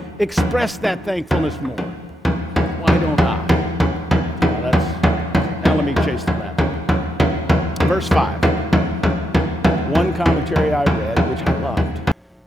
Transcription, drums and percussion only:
0.21 frame drum
0.38 frame drum
0.84 frame drum
1.16 frame drum
1.31 frame drum
1.63 frame drum
1.78 frame drum
2.09 frame drum
2.25 frame drum
2.56 frame drum
2.88 frame drum
3.04 frame drum
3.18 frame drum
3.49 frame drum
3.80 frame drum
3.96 frame drum
4.11 frame drum
4.42 frame drum
4.73 frame drum
4.89 frame drum
5.03 frame drum
5.20 frame drum
5.35 frame drum
5.65 frame drum
5.96 frame drum
6.27 frame drum
6.58 frame drum
6.74 frame drum
6.89 frame drum
7.20 frame drum
7.49 frame drum
7.80 frame drum
8.11 frame drum
8.43 frame drum
8.58 frame drum
8.73 frame drum
9.03 frame drum
9.35 frame drum
9.64 frame drum
9.95 frame drum
10.26 frame drum
10.42 frame drum
10.56 frame drum
10.86 frame drum
11.16 frame drum
11.32 frame drum
11.46 frame drum
11.77 frame drum
12.07 frame drum

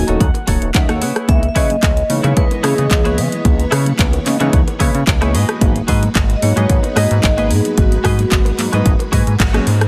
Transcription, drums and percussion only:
0.07 closed hi-hat, high bongo, low conga
0.20 kick, closed hi-hat
0.34 closed hi-hat, high bongo
0.47 kick, open hi-hat, high conga
0.62 closed hi-hat
0.75 kick, clap, closed hi-hat
0.89 cross-stick, closed hi-hat, high conga
1.02 open hi-hat
1.16 cross-stick, closed hi-hat
1.28 kick, closed hi-hat, high conga
1.43 closed hi-hat
1.56 kick, open hi-hat
1.70 closed hi-hat, high conga, low conga
1.83 kick, clap, closed hi-hat
1.97 closed hi-hat
2.10 open hi-hat, high conga
2.24 closed hi-hat, high bongo, low conga
2.37 kick, closed hi-hat
2.51 closed hi-hat, high bongo
2.64 cross-stick, open hi-hat, high conga
2.78 closed hi-hat
2.91 kick, clap, closed hi-hat
3.05 closed hi-hat, high conga
3.18 open hi-hat
3.31 closed hi-hat, low conga
3.45 kick, closed hi-hat, high conga
3.60 closed hi-hat
3.72 cross-stick, open hi-hat
3.86 closed hi-hat, high conga, low conga
3.99 kick, clap, closed hi-hat
4.13 closed hi-hat, high bongo
4.26 clap, open hi-hat, high conga
4.40 closed hi-hat, high bongo, low conga
4.53 kick, closed hi-hat
4.67 closed hi-hat, high bongo
4.80 kick, open hi-hat, high conga
4.95 closed hi-hat
5.07 kick, clap, closed hi-hat
5.21 cross-stick, closed hi-hat, high conga
5.35 open hi-hat
5.49 cross-stick, closed hi-hat
5.61 kick, closed hi-hat, high conga
5.76 closed hi-hat
5.88 kick, open hi-hat
6.02 closed hi-hat, high conga, low conga
6.15 kick, clap, closed hi-hat
6.30 closed hi-hat
6.42 open hi-hat, high conga
6.57 closed hi-hat, high bongo, low conga
6.69 kick, closed hi-hat
6.83 closed hi-hat, high bongo
6.95 cross-stick, open hi-hat, high conga
7.11 closed hi-hat
7.23 kick, clap, closed hi-hat
7.38 closed hi-hat, high conga
7.51 open hi-hat
7.65 closed hi-hat, low conga
7.78 kick, closed hi-hat, high conga
7.92 closed hi-hat
8.05 kick, cross-stick, open hi-hat
8.18 closed hi-hat, high conga, low conga
8.32 kick, clap, closed hi-hat
8.45 closed hi-hat, high bongo
8.59 clap, open hi-hat, high conga
8.73 closed hi-hat, high bongo, low conga
8.86 kick, closed hi-hat
8.99 closed hi-hat, high bongo
9.13 kick, open hi-hat, high conga
9.27 closed hi-hat
9.40 kick, clap, closed hi-hat
9.54 cross-stick, closed hi-hat, high conga
9.67 open hi-hat
9.81 cross-stick, closed hi-hat

